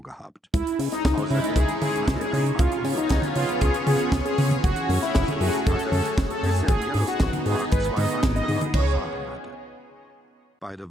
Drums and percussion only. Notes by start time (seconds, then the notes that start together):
0.54 kick, closed hi-hat
0.67 closed hi-hat
0.79 open hi-hat
0.92 snare, closed hi-hat
1.05 kick, snare, closed hi-hat
1.17 closed hi-hat, high tom
1.30 open hi-hat
1.44 closed hi-hat
1.56 kick, closed hi-hat
1.68 closed hi-hat
1.81 open hi-hat, high tom
1.96 closed hi-hat
2.08 kick, snare, closed hi-hat
2.21 closed hi-hat
2.34 open hi-hat
2.46 closed hi-hat
2.59 kick, closed hi-hat
2.72 closed hi-hat
2.84 snare, open hi-hat
2.97 closed hi-hat
3.09 kick, snare, closed hi-hat
3.22 closed hi-hat, high tom
3.35 open hi-hat
3.49 closed hi-hat
3.61 kick, closed hi-hat
3.74 closed hi-hat
3.87 open hi-hat, high tom
3.99 closed hi-hat
4.12 kick, snare, closed hi-hat
4.26 closed hi-hat
4.38 open hi-hat, high tom
4.51 closed hi-hat, high tom
4.64 kick, closed hi-hat
4.76 closed hi-hat
4.90 open hi-hat
5.03 snare, closed hi-hat
5.15 kick, snare, closed hi-hat
5.28 closed hi-hat, high tom
5.41 open hi-hat
5.53 closed hi-hat
5.67 kick, closed hi-hat
5.79 closed hi-hat
5.92 open hi-hat, high tom
6.05 closed hi-hat
6.18 kick, snare, closed hi-hat
6.30 closed hi-hat
6.43 open hi-hat
6.56 closed hi-hat
6.68 kick, closed hi-hat
6.82 closed hi-hat
6.94 snare, open hi-hat
7.07 closed hi-hat
7.20 kick, snare, closed hi-hat
7.33 closed hi-hat, high tom
7.46 open hi-hat
7.59 closed hi-hat
7.72 kick, closed hi-hat
7.84 closed hi-hat
7.96 open hi-hat, high tom
8.11 closed hi-hat
8.23 kick, snare, closed hi-hat
8.36 closed hi-hat
8.48 open hi-hat, high tom
8.61 closed hi-hat, high tom
8.74 kick, crash